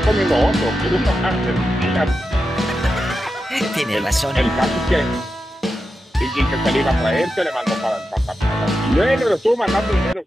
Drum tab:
CC |x-x-x-x---------|----------------|----------------|x---------------|
HH |----------------|o---o---o---o---|o---o---o---o---|----o---o---o---|
SD |----o---o-------|----o-------o---|----o-------o---|----o-------o---|
T1 |----------oo----|----------------|----------------|----------------|
T2 |------------o---|----------------|----------------|----------------|
FT |--------------oo|----------------|----------------|----------------|
BD |o--o----o-------|o-o---o---------|o-o---o---------|o-o---o---------|

CC |----------------|
HH |o---o---o---o---|
SD |----o-------o---|
T1 |----------------|
T2 |----------------|
FT |----------------|
BD |o-o---o-------o-|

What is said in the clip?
comiendo otro, tú nomás, mira. Tienes razón. El caso es que, y, que se le iba a traer, que le mandó para el pasaporte. Bueno, le estuvo mandando dinero,